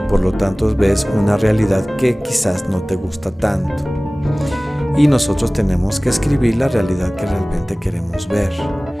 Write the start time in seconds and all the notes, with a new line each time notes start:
Already playing: C4 C5
0.04 F1
0.33 D#3 F#3 A3 F4
0.50 muted upright bass stroke
0.60 C2
0.78 D#3 F#3 A3 F4
0.89 D#4 D#5
1.05 B1 C#3 G#3 A#3 C4 D#4 C5
1.16 A#1 A#3 A#4
1.33 C#4 C#5
1.44 A1 C4 C5
1.57 A4
1.61 C#3 G#3 A#3 F4 A#4
1.72 F1 C#4 C#5
1.88 C4 C5
2.17 muted upright bass stroke
2.26 A#3 A#4
2.44 C#4 C#5
2.56 C4 C5
2.73 A#3 A#4
3.39 C#3
3.68 F2 C4 C5
3.85 A#3 A#4
3.95 F#2
4.23 G#2 C#3 F3 A#3 D#4
4.41 C#4 C#5
4.51 E2 B3 B4
4.79 C#2 A#3 A#4
4.94 C#4 C#5
5.06 B1 D4 D5
5.35 E1 D3 F#3 G#3 E4
5.62 F#1
5.90 G1 C#4 C#5
6.06 D#3 G#3 A#3 C4 F#4 C5
6.18 G#1
6.46 A#1
6.62 D#4 D#5
6.72 B1 D3 B3 C#4 D4 A4 D5
7.00 D2 C#4 C#5
7.17 E3 G#3 D4 E4 G#4 E5
7.28 E2 F#4 F#5
7.57 G#2
7.85 A2
8.13 F#2 D#4 D#5
8.30 C#4 C#5
8.41 E2
8.58 C#3 A3 B3 G#4
8.69 B1
8.86 E4 E5